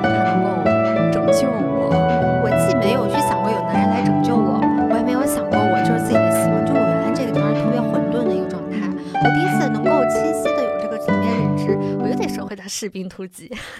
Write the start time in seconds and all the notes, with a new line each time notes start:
Already playing: D5 E5
0.04 A2 A3 F#5
0.35 F#3
0.65 A2 C#3 B4 E5
0.96 E3 D5
1.28 A3 C#5
1.59 C#4
1.87 E2 G3 E4 B4
1.92 F#5
2.21 B2 F#5
2.51 E3 E5
2.84 G3
3.14 A5
3.72 G2 D4 A4 G5
4.04 D3
4.34 A3
4.62 D4 A5
4.78 F#5
4.90 E5
5.21 D5
5.51 A2 E3 F#5
5.82 E3
6.10 A2 C#4
6.14 E5
6.43 E3
6.73 C#4 E5
7.04 E4
7.32 D3 F#3 D4 D5
7.64 A3
7.95 D4
8.26 F#4
9.14 G5
9.21 D3 F#5
9.52 A3
9.84 F#4 E5
10.15 A4
10.45 D5
11.08 G2 B4
11.38 D3
11.69 G3
12.00 B3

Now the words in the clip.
他能够拯救我。嗯，我既没有去想过有男人来拯救我，我也没有想过我就是自己的希望。就我原来这个地方是特别混沌的一个状态。嗯我第一次能够清晰的有这个层面认知，我又得说回到士兵突击。